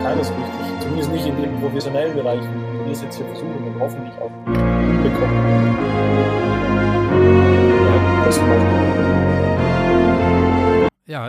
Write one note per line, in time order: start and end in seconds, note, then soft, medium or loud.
0.00 0.12 F2 medium
0.00 0.18 A3 soft
0.00 0.15 F4 soft
0.00 0.18 F4 soft
0.00 0.15 A4 soft
0.00 0.18 A4 soft
0.00 0.15 C5 medium
0.00 0.18 C5 soft
0.00 0.15 A5 medium
0.15 0.79 F#2 medium
0.15 0.80 F#2 soft
0.15 0.81 C#4 medium
0.15 0.81 A#4 soft
0.15 0.81 A#4 medium
0.15 1.16 F5 medium
0.36 0.72 A#3 soft
0.59 0.79 C#4 soft
0.59 0.79 A#4 soft
0.81 1.52 F2 soft
0.81 1.54 F4 soft
0.81 1.16 A4 soft
0.81 1.54 A4 soft
1.05 1.44 C4 soft
1.16 1.54 C5 soft
1.16 1.52 D#5 soft
1.29 1.52 F4 soft
1.29 1.52 A4 soft
1.53 2.99 A#2 soft
1.53 4.26 A#2 soft
1.53 2.28 F4 soft
1.53 4.07 A#4 soft
1.53 2.28 A#4 soft
1.53 2.27 D#5 soft
1.79 2.19 A#3 soft
2.05 2.44 F4 soft
2.29 4.23 F4 soft
2.29 4.22 A#4 soft
2.29 2.69 A#4 soft
2.29 4.12 C#5 soft
2.54 2.93 F4 soft
2.79 3.18 A#3 soft
3.05 3.43 F3 soft
3.29 3.67 A#3 soft
3.53 3.90 F4 soft
3.75 4.14 A#4 soft
3.99 4.38 F4 soft
4.24 4.47 A#3 soft
4.47 5.06 A#1 medium
4.47 5.74 A#2 medium
4.47 5.06 A#2 medium
4.47 5.18 F3 medium
4.47 5.81 A#3 medium
4.47 4.70 C#4 medium
4.47 5.10 C#4 medium
4.47 4.70 F4 medium
4.47 5.81 C#5 medium
4.47 7.04 F5 medium
4.65 4.91 C#4 medium
4.80 4.98 D#4 soft
4.80 5.44 C#5 medium
4.80 5.44 F5 soft
4.80 5.45 F5 soft
4.98 5.24 C#4 soft
5.14 5.70 A#1 medium
5.14 5.71 A#1 medium
5.14 5.71 A#2 medium
5.14 5.80 A#3 medium
5.14 5.78 F4 medium
5.14 5.40 C#5 medium
5.29 5.45 C5 soft
5.45 5.77 C#5 medium
5.45 5.72 C#5 medium
5.45 5.77 F5 medium
5.45 5.78 F5 medium
5.62 5.78 A#4 medium
5.77 6.36 G#1 medium
5.77 7.04 G#2 medium
5.77 6.36 G#2 medium
5.77 7.09 G#3 medium
5.77 6.00 C4 medium
5.77 6.47 C4 medium
5.77 6.00 F4 medium
5.77 6.44 G#4 medium
5.77 6.10 C5 medium
5.77 7.07 C5 medium
5.77 6.09 F5 medium
5.77 6.10 G#5 medium
5.94 6.20 C4 medium
6.10 6.27 C#4 soft
6.10 6.75 C5 medium
6.10 6.75 F5 medium
6.10 6.75 G#5 medium
6.27 6.53 C4 medium
6.44 7.01 G#1 medium
6.44 7.01 G#2 medium
6.44 7.08 G#3 medium
6.44 7.09 F4 medium
6.44 6.70 C5 medium
6.62 6.77 A#4 medium
6.76 7.09 C5 medium
6.76 7.03 C5 medium
6.76 7.08 F5 soft
6.76 7.08 G#5 medium
6.94 7.09 F4 medium
7.08 7.64 F#1 medium
7.08 7.65 F#2 medium
7.08 8.32 F#2 medium
7.08 7.73 A#3 medium
7.08 7.31 A#3 medium
7.08 9.60 A#3 medium
7.08 7.31 D#4 medium
7.08 7.71 F#4 loud
7.08 9.53 A#4 medium
7.08 9.59 D#5 medium
7.27 7.51 A#3 medium
7.40 7.57 C4 medium
7.40 8.02 A#4 medium
7.40 8.02 D#5 medium
7.40 8.02 A#5 medium
7.58 7.82 A#3 soft
7.71 8.27 F#1 medium
7.71 8.27 F#2 medium
7.71 8.36 G#3 medium
7.71 8.35 F4 loud
7.71 7.97 A#4 medium
7.88 8.03 G#4 medium
8.04 8.65 A#4 medium
8.04 8.29 A#4 medium
8.04 8.65 D#5 medium
8.04 8.65 A#5 medium
8.20 8.45 D#5 medium
8.34 8.89 F#1 medium
8.34 8.89 F#2 medium
8.34 9.54 F#2 medium
8.34 9.26 F#3 medium
8.34 8.57 A#3 medium
8.34 9.26 D#4 medium
8.34 8.57 D#4 medium
8.53 8.76 A#3 medium
8.67 8.83 C4 medium
8.67 9.26 A#4 medium
8.67 9.25 D#5 medium
8.67 9.26 A#5 medium
8.84 9.07 A#3 medium
8.96 9.50 F#1 medium
8.96 9.50 F#2 medium
8.96 9.22 A#4 medium
9.14 9.28 G#4 medium
9.27 9.56 A#4 medium
9.27 9.52 A#4 medium
9.27 9.56 D#5 medium
9.27 9.57 A#5 medium
9.44 9.58 D#5 medium
9.56 10.12 F1 medium
9.56 10.12 F2 medium
9.56 10.79 F2 medium
9.56 10.20 A3 medium
9.56 10.56 A3 medium
9.56 10.17 A3 medium
9.56 10.15 F4 loud
9.56 10.17 F4 medium
9.56 9.87 C5 medium
9.56 10.53 C5 medium
9.56 9.87 F5 medium
9.56 10.89 F5 medium
9.56 9.88 A5 medium
9.74 9.98 A3 medium
9.88 10.05 A#3 medium
9.88 10.50 C5 medium
9.88 10.49 F5 medium
9.88 10.50 A5 medium
10.05 10.29 A3 medium
10.19 10.75 F1 medium
10.19 10.75 F2 medium
10.19 10.82 A3 medium
10.19 10.82 C4 medium
10.19 10.82 F4 medium
10.19 10.45 A4 medium
10.19 10.81 A4 loud
10.35 10.51 F#4 medium
10.51 10.76 A4 medium
10.51 10.82 C5 medium
10.51 10.82 F5 medium
10.51 10.83 A5 medium
10.66 10.82 C5 medium
10.81 10.89 F#1 medium
10.81 10.89 F#2 medium
10.81 10.89 A#3 medium
10.81 10.89 D#4 loud
10.81 10.89 F4 medium
10.81 10.89 A#4 medium
10.81 10.89 C5 loud
10.81 10.89 C#5 medium
10.81 10.89 F5 medium
10.81 10.89 A#5 medium